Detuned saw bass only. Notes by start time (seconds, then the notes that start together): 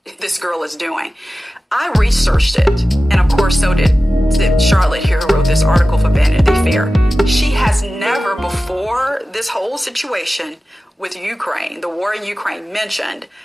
1.95 D#1
2.67 A#1
2.91 C#2
3.30 D#1
4.57 A#1
5.29 F1
5.53 G#1
6.48 D#2
6.72 G#2
7.11 F#1
8.38 C#2
8.62 C#2
9.33 B1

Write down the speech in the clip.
this girl is doing. I researched it, and of course, so did, did Charlotte here, who wrote this article for Vanity Fair. She has never before this whole situation with Ukraine, the war in Ukraine, mentioned